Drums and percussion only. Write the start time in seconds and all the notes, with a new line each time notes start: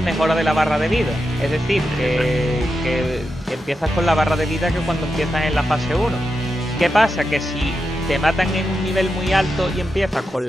0.10 snare, open hi-hat
0.52 open hi-hat
0.75 snare
0.93 kick, open hi-hat
1.37 open hi-hat
1.78 snare, open hi-hat
2.20 open hi-hat
2.61 kick, crash
3.04 open hi-hat
3.46 snare, open hi-hat
3.86 kick, open hi-hat
4.09 snare
4.28 open hi-hat
4.70 kick, open hi-hat
5.12 snare, open hi-hat
5.53 kick, open hi-hat
5.95 kick, open hi-hat
6.38 open hi-hat
6.79 snare, open hi-hat
7.20 open hi-hat
7.61 kick, open hi-hat
8.02 open hi-hat
8.44 snare, open hi-hat
8.87 open hi-hat
9.26 kick, crash
9.69 open hi-hat
10.11 snare, open hi-hat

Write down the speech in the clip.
mejoras de la barra de vida. Es decir, que, que, que empiezas con la barra de vida que cuando empiezas en la fase 1. ¿Qué pasa? Que si te matan en un nivel muy alto y empiezas con